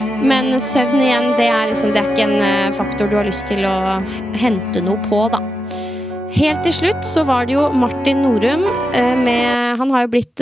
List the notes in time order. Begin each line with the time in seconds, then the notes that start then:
Already playing: D2 A3 A4 D5 F#5
0.26 A4 D5 F#5
0.63 D4 A4 D5
0.68 F#5
1.03 A4 D5 F#5
1.37 A4 D5 F#5
1.69 B1 C#4
2.08 G#4 D5 F#5
2.43 G#4 D5 F#5
2.80 C#2 B3
3.17 G#4 C#5 F5
3.57 G#4 C#5 F5
4.00 F#2 A3
4.44 F#4 C#5 F#5
4.86 F#4 C#5 F#5
5.28 F#4 C#5 F#5
5.70 F#4 C#5 F#5
6.09 F#4 C#5 F#5
6.48 F#1 F#2 F#4 F#5
6.69 F#4
6.87 C#4
7.05 A4
7.23 F#4
7.41 A4
7.58 C#4 F#4 A4 A5
7.77 C#4
7.96 B3
8.12 F#4
8.31 E4
8.49 F#4
8.64 B1 D4 B4 B5
8.84 D4
9.00 B3 E4
9.20 G#4
9.37 D4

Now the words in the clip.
Men søvn igjen, det er, liksom, det er ikke en eh, faktor du har lyst til å hente noe på, da. Helt til slutt så var det jo Martin Norum eh, med Han har jo blitt